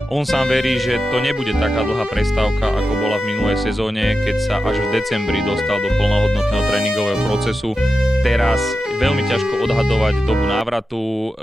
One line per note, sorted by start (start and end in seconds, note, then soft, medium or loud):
0.28 1.03 G1 medium
0.28 0.91 C5 medium
0.28 0.76 C5 loud
0.75 0.90 B4 medium
0.90 1.22 B3 medium
0.90 1.22 D4 medium
0.90 1.22 G4 medium
0.90 1.36 B4 medium
0.90 1.39 B4 medium
1.37 1.84 G#4 medium
1.37 1.85 G#4 medium
1.52 1.90 D2 medium
1.52 1.84 B3 medium
1.52 1.84 D4 medium
1.52 1.84 G5 medium
1.83 2.16 G4 medium
1.83 2.10 G4 medium
2.08 2.18 B4 medium
2.14 2.90 G1 medium
2.14 2.60 G#4 medium
2.14 2.62 G#4 medium
2.61 2.75 G4 medium
2.61 2.80 G4 medium
2.76 3.08 B3 medium
2.76 3.09 D4 medium
2.76 3.09 G4 medium
2.76 2.89 B4 medium
2.76 2.86 B4 medium
2.85 2.93 G#4 medium
2.90 3.66 B4 medium
2.90 3.71 B4 medium
3.40 3.77 G1 medium
3.40 3.71 B3 medium
3.40 3.71 D4 medium
3.40 3.72 G4 medium
4.02 4.78 G#1 medium
4.02 4.51 C5 medium
4.02 4.50 C5 medium
4.49 4.64 B4 medium
4.64 4.96 C4 medium
4.64 4.96 D#4 medium
4.64 4.96 G#4 medium
4.64 5.12 B4 medium
4.64 5.13 B4 medium
5.10 5.57 G#4 medium
5.10 5.60 G#4 medium
5.27 5.65 D#2 medium
5.27 5.58 C4 medium
5.27 5.58 D#4 medium
5.27 5.59 G#4 medium
5.58 5.90 B4 medium
5.58 5.88 B4 medium
5.88 6.65 G#1 medium
5.88 5.99 B4 medium
5.88 6.38 C5 loud
5.99 6.35 C5 medium
6.36 6.49 D5 medium
6.36 6.51 D5 medium
6.49 6.83 C4 medium
6.49 6.84 D#4 medium
6.49 6.84 G#4 medium
6.49 7.10 D#5 loud
6.49 7.42 D#5 medium
7.14 7.53 B1 medium
7.14 7.46 C4 medium
7.14 7.46 D#4 medium
7.14 7.47 G#4 medium
7.14 7.22 D5 medium
7.21 7.28 D#5 medium
7.27 7.45 D5 medium
7.75 8.53 C2 medium
7.75 8.26 C5 medium
7.75 8.21 C5 loud
8.25 8.39 B4 medium
8.39 8.71 C4 medium
8.39 8.71 D#4 medium
8.39 8.72 G4 medium
8.39 8.86 B4 medium
8.39 8.88 B4 medium
8.85 9.65 G#4 medium
8.85 9.35 G#4 medium
9.02 9.40 G2 medium
9.02 9.34 C4 medium
9.02 9.34 D#4 medium
9.02 9.34 G5 medium
9.33 9.66 G4 medium
9.65 10.40 C2 medium
9.65 10.14 G#4 medium
9.65 10.13 G#4 medium
10.11 10.30 G4 medium
10.27 10.59 C4 medium
10.27 10.59 D#4 medium
10.27 10.60 G4 medium
10.27 10.61 B4 medium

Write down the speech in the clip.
On sám verí, že to nebude taká dlhá prestávka, ako bola v minulej sezóne, keď sa až v decembri dostal do plnohodnotného tréningového procesu teraz veľmi ťažko odhadovať dobu návratu.